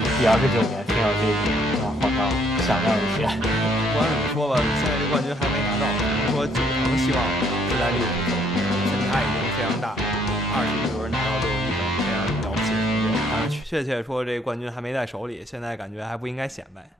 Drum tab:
CC |x---------------|----------------|----------------|----------------|
HH |----o---o---o---|o---o---o---o---|o---o---o---o---|o---o-----------|
SD |----o-------o---|----o-------o---|----o-------o---|----o---o-o-oooo|
BD |o-o---o---o---o-|o-o-----o-------|o-o---o---o---o-|o-o---o---------|

CC |----------------|----------------|
HH |o---o---o---o---|o---o---o---o---|
SD |----o-------o---|----o-------o---|
BD |o-----ooo-------|o-----ooo-------|